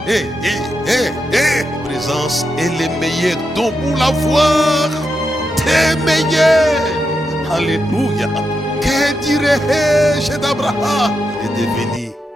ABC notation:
X:1
M:4/4
L:1/8
Q:1/4=63
K:Ab
V:1 name="Violin section"
^g2 g2 _g2 =e2 | e3 c' b4 | a4- a a2 b |]
V:2 name="Viola section"
^G2 G2 _G2 =E2 | E3 c B4 | A4- A A,2 B, |]
V:3 name="Violin section"
z [^G,=D]2 [G,D]2 [G,D]2 [G,D] | [G,E] [G,E]2 [G,E] [A,C] [A,C] [G,D] [G,D] | z [A,C]2 [A,C]2 [A,CA]2 [A,CB] |]
V:4 name="Cello section" clef=bass
=E,,2 E,,2 E,,2 E,,2 | E,,2 E,,2 E,,2 E,,2 | A,,2 E,,3 B,, A,,2 |]
V:5 name="Double bass section" clef=bass
=E,,,2 E,,,2 E,,,2 E,,,2 | E,,2 E,,2 E,,2 E,,2 | A,,,2 A,,,2 A,,,2 A,,,2 |]